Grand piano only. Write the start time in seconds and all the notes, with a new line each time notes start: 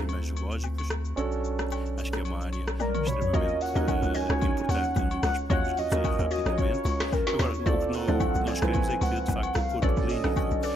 Already playing: C4 E4 F4 A4
1.16 C#4 D4 F#4 A4
2.80 D5
3.07 B5
3.33 C#4 F4 F#4 A#4
3.75 C#4 D#4 F#4 A#4
4.29 C#4 D#4 F#4 C#5
5.50 C#4 F4 F#4 C#5
5.91 C#4 F4 F#4 A#4
6.45 C#4 F4 F#4 C#5
7.66 C4 E4 F4 A4
8.08 F3 C4 E4 A4
8.62 F3 C4 E4 B4
9.82 C#4 D4 F#4 A4
10.24 D3 C#4 F#4 A4